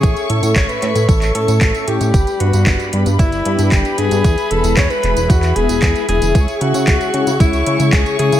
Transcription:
<<
  \new Staff \with { instrumentName = "String section" } { \time 4/4 \key e \major \tempo 4 = 114 << { <cis'' cis'''>1 | <b' b''>1~ | <b' b''>1 | <cis'' cis'''>1 | } \\ { <a' e''>1 | <g d''>1 | <gis' e''>1~ | <gis' e''>1 | } >> }
  \new Staff \with { instrumentName = "Alto saxophone" } { \time 4/4 \key e \major gis'8 a'8 cis''16 b'8. a'8 a'4 g'8~ | g'8 fis'4 r8 e'4 g'8 gis'8~ | gis'8 a'8 cis''16 b'8. fis'8 gis'4 gis'8~ | gis'8 fis'4. e'4 gis'8 gis'8 | }
  \new Staff \with { instrumentName = "Analog polysynth" } { \time 4/4 \key e \major r8 <a, a cis' e' a'>4 <a, a cis' e' a'>8 r8 <a, a cis' e' a'>4 <a cis' e' a'>8 | r8 <g, g b d' b'>4 <g, g b d' g'>8 r8 <g, g b d' g'>4 <g b d' g'>8 | r8 <gis b e' gis'>4 <gis b e' gis'>8 r8 <gis b e' gis'>4 <cis gis b e' gis'>8 | r8 <cis gis cis' e' gis'>4 <cis gis cis' e' gis'>8 r8 <cis gis cis' e' gis'>4 <gis cis' e' gis'>8 | }
  \new Staff \with { instrumentName = "Analog synth bass" } { \clef bass \time 4/4 \key e \major a,,16 r16 a,16 a,16 a,,16 r16 a,16 a,16 a,,8 a,16 a,16 a,,16 r16 a,16 a,16 | g,,16 r16 g,16 g,16 g,,16 r16 g,16 g,16 g,,8 g,16 g,16 g,,16 r16 g,16 g,16 | e,16 r16 e,,16 e,,16 e,16 r16 e,,16 e,,16 e,8 e,,16 e,,16 e,16 r16 e,,16 e,,16 | cis,16 r16 cis16 cis16 cis,16 r16 cis16 cis16 cis,8 cis16 cis16 cis,16 r16 cis16 cis16 | }
  \new DrumStaff \with { instrumentName = "Drums" } \drummode { \time 4/4 <hh bd tamb>16 <hh tamb>16 hh16 <hh tamb>16 <hc hh bd tamb>16 <hh tamb>16 <hc hh>16 <hh tamb>16 <hh bd tamb>16 <hc hh tamb>16 hh16 <hh tamb>16 <hc hh bd tamb>16 <hh tamb>16 hh16 <hh tamb>16 | <hh bd tamb>16 <hh tamb>16 hh16 <hh tamb>16 <hc hh bd tamb>16 <hh tamb>16 hh16 <hh tamb>16 <hh bd tamb>16 <hh tamb>16 hh16 <hh tamb>16 <hc hh bd tamb>16 <hh tamb>16 hh16 <hh tamb>16 | <hh bd tamb>16 <hh tamb>16 hh16 <hh tamb>16 <hc hh bd tamb>16 <hh tamb>16 <hc hh>16 <hh tamb>16 <hh bd tamb>16 <hc hh tamb>16 hh16 <hh tamb>16 <hc hh bd tamb>16 <hh tamb>16 hh16 <hh tamb>16 | <hh bd tamb>16 <hh tamb>16 hh16 <hh tamb>16 <hc hh bd tamb>16 <hh tamb>16 hh16 <hh tamb>16 <hh bd tamb>16 <hh tamb>16 hh16 <hh tamb>16 <hc hh bd tamb>16 <hh tamb>16 hh16 <hh tamb>16 | }
>>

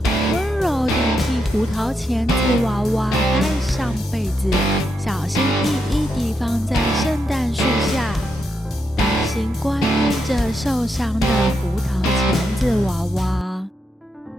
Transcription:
<<
  \new Staff \with { instrumentName = "Distorted electric guitar" } { \clef bass \time 4/4 \key c \major \tempo 4 = 108 <d, a, d>8 r4 <d, a, d>8 r2 | <c g c'>8 r4 <c g c'>8 r2 | <g, d g>8 r4 <g, d g>8 r2 | <d, a, d>8 r4 <d, a, d>8 r2 |
<d, a, d>8 r4 <d, a, d>8 r2 | <c g c'>8 r4 <c g c'>8 r2 | }
  \new Staff \with { instrumentName = "Overdriven electric guitar" } { \clef bass \time 4/4 \key c \major <d, a, d>8 r4 <d, a, d>8 r2 | <c g c'>8 r4 <c g c'>8 r2 | <g, d g>8 r4 <g, d g>8 r2 | <d, a, d>8 r4 <d, a, d>8 r2 |
<d, a, d>8 r4 <d, a, d>8 r2 | <c g c'>8 r4 <c g c'>8 r2 | }
  \new Staff \with { instrumentName = "Picked electric bass" } { \clef bass \time 4/4 \key c \major d,,8 d,,8 d,,8 d,,8 d,,8 d,,8 a,,8 d,,8 | c,8 c,8 c,8 c,8 c,8 c,8 g,,8 c,8 | g,,8 g,,8 g,,8 g,,8 g,,8 g,,8 d,,8 g,,8 | d,,8 d,,8 d,,8 d,,8 d,,8 d,,8 a,,8 d,,8 |
d,,8 d,,8 d,,8 d,,8 d,,8 d,,8 a,,8 d,,8 | c,8 c,8 c,8 c,8 c,8 c,8 g,,8 c,8 | }
  \new DrumStaff \with { instrumentName = "Drums" } \drummode { \time 4/4 <hho bd>8 hho8 hho8 hho8 <hho sn>8 <hho bd>8 hho8 hho8 | <hho bd>8 hho8 hho8 hho8 <hho sn>8 <hho bd>8 hho8 hho8 | <hho bd>8 hho8 hho8 hho8 <hho sn>8 <hho bd>8 hho8 hho8 | <hho bd>8 hho8 hho8 hho8 <hho sn>8 <hho bd>8 hho8 hho8 |
<hho bd>8 hho8 hho8 hho8 <hho sn>8 <hho bd>8 hho8 <hho sn>8 | <hho bd>8 hho8 hho8 hho8 <hho sn>8 <hho bd>8 hho8 <hho sn>8 | }
>>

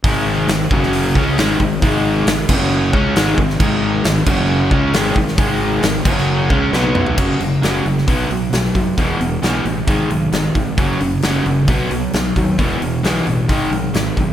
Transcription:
<<
  \new Staff \with { instrumentName = "Overdriven electric guitar" } { \clef bass \time 4/4 \key gis \minor \tempo 4 = 134 <gis, dis gis>4 <gis, dis>8 <fis, cis fis>4 <cis gis cis'>8 <gis, dis gis>8 <gis, dis>8 | <gis, dis gis>4 <gis, dis>8 <fis, cis fis>4 <cis gis cis'>8 <gis, dis gis>8 <gis, dis>8 | <gis, dis gis>4 <gis, dis>8 <fis, cis fis>4 <cis gis cis'>8 <gis, dis gis>8 <gis, dis>8 | <gis, dis gis>4 <gis, dis>8 <fis, cis fis>4 <cis gis cis'>8 <b, fis b>4 |
<fis, cis fis>8 <fis, cis>8 <fis, cis fis>8 <fis, cis>8 <b, fis b>8 <b, fis>8 <b, fis>8 <b, fis>8 | <e, b, e>8 <e, b,>8 <e, b, e>8 <e, b,>8 <gis, dis gis>8 <gis, dis>8 <gis, dis>8 <gis, dis>8 | <fis, cis fis>8 <fis, cis>8 <fis, cis fis>8 <fis, cis>8 <b, fis b>8 <b, fis>8 <b, fis>8 <b, fis>8 | <e, b, e>8 <e, b,>8 <e, b, e>8 <e, b,>8 <gis, dis gis>8 <gis, dis>8 <gis, dis>8 <gis, dis>8 | }
  \new Staff \with { instrumentName = "Fingered electric bass" } { \clef bass \time 4/4 \key gis \minor gis,,4 gis,,8 fis,,4 cis,8 gis,,8 gis,,8 | gis,,4 gis,,8 fis,,4 cis,8 gis,,8 gis,,8 | gis,,4 gis,,8 fis,,4 cis,8 gis,,8 gis,,8 | gis,,4 gis,,8 fis,,4 cis,8 b,,4 |
fis,,8 fis,,8 fis,,8 fis,,8 b,,8 b,,8 b,,8 fis,8 | e,,8 e,,8 b,,8 a,,8 gis,,8 b,,8 gis,,8 gis,,8 | fis,,8 fis,,8 fis,,8 fis,,8 b,,8 b,,8 b,,8 dis,8 | e,,8 e,,8 b,,8 a,,8 gis,,8 b,,8 gis,,8 b,,8 | }
  \new DrumStaff \with { instrumentName = "Drums" } \drummode { \time 4/4 <hho bd>4 <hho sn>8 bd16 sn16 hho8 bd8 <hho sn>8 bd8 | <hho bd>4 <hho sn>8 <cymc bd>8 r8 bd8 <hho sn>8 bd16 sn16 | <cymc bd>4 <hho sn>8 <cymc bd>8 r8 bd8 <hho sn>8 bd16 sn16 | <hho bd>4 <hho sn>8 <cymc bd>16 sn16 r8 bd8 sn16 tommh16 toml16 tomfh16 |
<cymc bd>8 hho8 <hho sn>8 hho16 sn16 <hho bd>8 hho8 <hho sn>16 sn16 <hho bd>8 | <hho bd>8 hho8 <hho sn>8 hho8 <hho bd>8 hho8 <hho sn>8 <hho bd>8 | <hho bd>8 hho8 <hho sn>8 hho8 <hho bd>8 hho8 <hho sn>8 <hho bd>8 | <hho bd>8 hho8 <hho sn>8 hho8 <hho bd>8 hho8 <hho sn>8 <hho bd>8 | }
>>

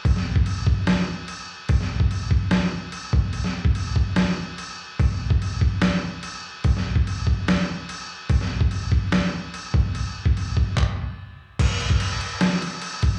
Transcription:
\new DrumStaff \with { instrumentName = "Drums" } \drummode { \time 4/4 \tempo 4 = 146 <cymc bd>16 sn8 bd16 cymc8 bd8 <cymc sn>4 cymc4 | <cymc bd>16 sn8 bd16 cymc8 bd8 <cymc sn>4 cymc8 bd8 | cymc16 sn8 bd16 cymc8 bd8 <cymc sn>4 cymc4 | <cymc bd>8. bd16 cymc8 bd8 <cymc sn>4 cymc4 |
<cymc bd>16 sn8 bd16 cymc8 bd8 <cymc sn>4 cymc4 | <cymc bd>16 sn8 bd16 cymc8 bd8 <cymc sn>4 cymc8 bd8 | cymc8. bd16 cymc8 bd8 <hc bd>4 r4 | <cymc bd>8 cymc16 bd16 cymc8 cymc8 <cymc sn>8 cymc8 cymc8 <cymc bd>8 | }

